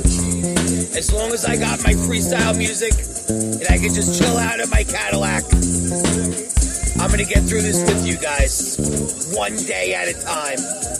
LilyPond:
<<
  \new Staff \with { instrumentName = "Fretless electric bass" } { \clef bass \time 7/8 \key d \minor \tempo 4 = 115 f,8. f16 f,8 r4 r16 d,8 r16 | f,8. f16 f,8 r4 r16 a,8 r16 | f,8. f16 f,8 r4 r16 d,8 r16 | f,8. f16 f,8 r4 r16 bes,,8 r16 |
f,8. f16 f,8 r4 r16 d,8 r16 | }
  \new DrumStaff \with { instrumentName = "Drums" } \drummode { \time 7/8 <hh bd>8 hh8 <hh sn>8 hh8 <hh bd sn>8 hh8 hh8 | <hh bd>8 hh8 <hh sn>8 <hh sn>8 <hh bd>8 hh8 hh8 | <hh bd>8 hh8 <hh sn>8 hh8 <hh bd>8 hh8 hh8 | <hh bd>8 hh8 <hh sn>8 <hh sn>8 <hh bd>8 <hh bd>8 <hh bd sn>8 |
<hh bd>8 hh8 <hh sn>8 hh8 <hh bd>8 hh8 <hh sn>8 | }
>>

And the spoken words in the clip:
As long as I got my freestyle music and I can just chill out in my Cadillac, I'm going to get through this with you guys one day at a time.